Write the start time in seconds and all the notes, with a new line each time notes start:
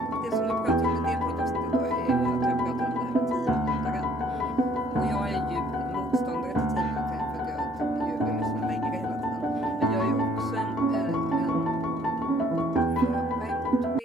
Already playing: E3 A3 E5 A5 C#6
0.12 C#6
0.32 A3 E5
0.50 C#6
0.68 E2 G5
0.84 B5
1.04 G5
1.21 B5
1.39 G5
1.55 B5
1.73 B3 E5
1.91 B5
2.08 B2 G5
2.25 B5
2.42 G5
2.59 B5
2.79 G5
2.96 B5
3.15 B3 E5
3.31 B5
3.47 D2 F#5
3.67 B5
3.85 F#5
4.03 B5
4.21 F#5
4.40 B5
4.58 B3 F#5
4.76 B5
4.95 D2 F#5
5.15 B5
5.34 F#5
5.55 B5
5.73 F#5
5.94 B5
6.13 B3 F#5
6.34 B5
6.55 D2 F#5
6.76 A5
6.96 F#5
7.19 A5
7.39 F#5
7.58 A5
7.80 D4 F#5
8.00 A5
8.20 A2 F#5
8.42 A5
8.62 F#5
8.82 A5
9.04 F#5
9.23 A5
9.42 D4 F#5
9.63 A5
9.82 A2 A5
10.00 C#6
10.07 C#4
10.19 A5
10.38 C#6
10.56 A5
10.77 C#4 C#6
10.94 E5
11.07 E3
11.14 C#6
11.31 C#4 A5
11.49 C#6
11.54 E3
11.66 A5
11.84 C#6
12.04 A5
12.22 C#6
12.28 C#4
12.40 E5
12.51 E3
12.58 C#6
12.75 E2 G5
12.96 B5
13.02 B3
13.13 G5
13.31 B5
13.49 G5
13.65 B5
13.73 B3
13.84 E5
13.95 B2